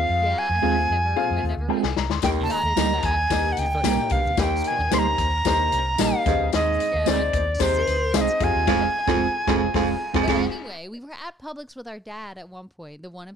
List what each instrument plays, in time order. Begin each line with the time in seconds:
Already playing: upright piano C4 F4 G#4 F5, recorder F5
0.09 fingered electric bass F2
0.38 recorder G#5
0.49 fingered electric bass F2
0.62 fingered electric bass D#2, clean electric guitar G#3 C4 F4 G#4, upright piano C4 F4 G#4 F5
0.90 fingered electric bass F2
1.16 upright piano C4 F4 G#4 F5
1.30 fingered electric bass F2
1.43 fingered electric bass D#2
1.57 fingered electric bass D2
1.68 clean electric guitar G#3 C4 F4 G#4, upright piano G5
1.83 fingered electric bass C2, upright piano G#5, snare
1.96 fingered electric bass C2, upright piano A#5, snare
2.10 fingered electric bass D2, upright piano C6, snare
2.22 fingered electric bass D#2, baritone saxophone D#2, upright piano D#3 A#3 D#4 G4 D#5, recorder G5, kick, snare, closed hi-hat, tambourine
2.43 recorder A5
2.50 recorder A#5, closed hi-hat
2.63 fingered electric bass D#2
2.76 fingered electric bass D2, clean electric guitar G3 A#3 D#4 G4, upright piano A#3 D#4 G4 D#5, snare, closed hi-hat, tambourine
3.02 fingered electric bass D#2, recorder G#5, kick, closed hi-hat
3.30 fingered electric bass D#2, baritone saxophone G2, upright piano A#3 D#4 G4 D#5, kick, snare, closed hi-hat, tambourine
3.52 recorder F#5
3.57 fingered electric bass D2, recorder G5, closed hi-hat
3.84 fingered electric bass C2, clean electric guitar G3 A#3 D#4 G4, upright piano A#3 D#4 G4 A#4, snare, closed hi-hat, tambourine
4.09 fingered electric bass C2, baritone saxophone G2, recorder F5, kick, closed hi-hat
4.24 fingered electric bass D2
4.37 baritone saxophone D#2, fingered electric bass D#2, upright piano D#3 A#3 D#4 G4 D#5, recorder G#5, kick, snare, closed hi-hat, tambourine
4.43 recorder G5
4.64 recorder G#5, closed hi-hat
4.79 fingered electric bass D#2
4.91 fingered electric bass D2, clean electric guitar G3 A#3 D#4 G4, upright piano A#3 D#4 G4 C5, recorder C6, snare, closed hi-hat, tambourine
4.99 recorder A#5
5.18 fingered electric bass D#2, kick, closed hi-hat
5.45 fingered electric bass D#2, baritone saxophone G2, upright piano A#3 D#4 G4 C5, kick, snare, closed hi-hat, tambourine
5.72 fingered electric bass C2, closed hi-hat
5.98 fingered electric bass A#1, clean electric guitar G3 A#3 D#4 G4, upright piano A#3 D#4 G4 D#5, recorder F5, snare, closed hi-hat, tambourine
6.26 fingered electric bass D#2, baritone saxophone G2, upright piano D#3 C4 D#4 G#4 D#5, kick, snare, closed hi-hat
6.39 fingered electric bass D2
6.52 fingered electric bass D#2, baritone saxophone G#2, recorder D#5, snare, closed hi-hat, tambourine
6.80 closed hi-hat
6.94 fingered electric bass D#2
7.05 fingered electric bass D2, clean electric guitar G#3 C4 D#4 G#4, upright piano C4 D#4 G#4 C5, recorder D5, snare, closed hi-hat, tambourine
7.33 fingered electric bass D#2, kick, closed hi-hat
7.59 fingered electric bass D#2, baritone saxophone C3, upright piano C4 D#4 G#4 C5, recorder C5, kick, snare, closed hi-hat, tambourine
7.87 fingered electric bass D2, closed hi-hat
8.14 fingered electric bass C2, clean electric guitar G#3 C4 D#4 G#4, upright piano C4 D#4 G#4 D#5, recorder F5, snare, closed hi-hat, tambourine
8.21 recorder D#5
8.40 fingered electric bass F2, baritone saxophone C3, upright piano C4 F4 G#4 F5, recorder G#5, kick, closed hi-hat
8.55 fingered electric bass D#2
8.67 fingered electric bass F1, baritone saxophone F2, clean electric guitar G#3 C4 F4 G#4, upright piano C4 F4 G#4 F5, kick, snare, crash
9.07 fingered electric bass F1, baritone saxophone F2, clean electric guitar G#3 C4 F4 G#4, upright piano C4 F4 G#4, kick, snare
9.47 fingered electric bass F1, baritone saxophone F2, clean electric guitar G#3 C4 F4 G#4, upright piano C4 F4 G#4, kick, snare
9.74 fingered electric bass F1, baritone saxophone F2, clean electric guitar G#3 C4 F4 G#4, upright piano C4 F4 G#4 F5, kick, snare
10.14 fingered electric bass F1, baritone saxophone F2, clean electric guitar G#3 C4 F4 G#4, upright piano C4 F4 G#4 G#5, kick, snare
10.27 fingered electric bass F1, baritone saxophone F2, clean electric guitar G#3 C4 F4 G#4, upright piano C4 F4 G#4 G#5, kick, snare, crash